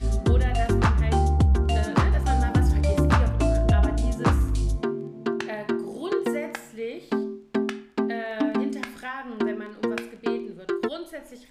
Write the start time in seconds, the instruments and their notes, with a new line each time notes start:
Already playing: fm bass A1, ambient pad A3 C4 G4
0.12 shaker
0.26 fm bass G1, ambient pad G3 D4 F4 A#4, synth pluck A#3 F4 G4, kick, closed hi-hat, shaker
0.41 shaker
0.55 marimba F5, open hi-hat, shaker
0.69 fm bass G1, synth pluck A#3 F4 G4, shaker
0.83 kick, clap, closed hi-hat, shaker
0.98 fm bass D2, shaker
1.12 synth pluck A#3 F4 G4, marimba G5, open hi-hat, shaker
1.26 shaker
1.40 kick, closed hi-hat, shaker
1.55 synth pluck A#3 F4 G4, shaker
1.69 marimba F5, open hi-hat, shaker
1.83 shaker
1.97 fm bass C2, synth pluck A#3 F4 G4, kick, clap, closed hi-hat, shaker
2.12 shaker
2.26 marimba G5, open hi-hat, shaker
2.40 shaker
2.55 fm bass D2, ambient pad D3 A3 C4 F4, synth pluck C4 D4 F4, kick, closed hi-hat, shaker
2.69 shaker
2.83 marimba D5, open hi-hat, shaker
2.97 fm bass D2, synth pluck C4 D4 F4, shaker
3.12 kick, clap, closed hi-hat, shaker
3.26 fm bass A1, shaker
3.40 synth pluck C4 D4 F4, marimba E5, open hi-hat, shaker
3.55 shaker
3.69 marimba F5, kick, closed hi-hat, shaker
3.83 synth pluck C4 D4 F4, shaker
3.98 open hi-hat, shaker
4.12 shaker
4.26 fm bass G#1, synth pluck C4 D4 F4, kick, clap, closed hi-hat, shaker
4.41 shaker
4.55 open hi-hat, shaker
4.69 shaker
4.83 synth pluck A#3 F4 G4
5.26 synth pluck A#3 F4 G4
5.40 finger snap
5.69 synth pluck A#3 F4 G4
6.12 synth pluck F4 G4
6.26 synth pluck A#3 F4 A#4
6.55 finger snap
7.12 synth pluck A3 C4 G4
7.54 synth pluck A3 C4 G4
7.69 finger snap
7.97 synth pluck A3 C4 G4
8.40 synth pluck C4 D4
8.55 synth pluck A3 C4 G4
8.83 finger snap
9.40 synth pluck A#3 F4 G4
9.83 synth pluck A#3 F4 A#4
9.98 finger snap
10.26 synth pluck A#3 F4 G4
10.69 synth pluck F4 G4
10.83 synth pluck A#3 F4 A4